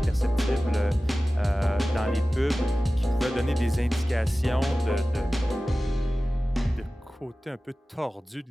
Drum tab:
CC |----------------|----------------|----------------|----------------|
HH |x-x-x-x-x-x-x-x-|x-x-x-x-x-x-x-x-|x-x-x-x-x-x-x-x-|x-x-x-x-x-x-x-x-|
SD |----o-------o---|----o-------o---|----o-------o---|----o-------o---|
BD |o---------o-----|o-o-------o-----|o---------o-----|o-o-------o-----|

CC |x---------------|----------------|
HH |----------------|----------------|
SD |----------o-----|----------------|
BD |o----------o----|----------------|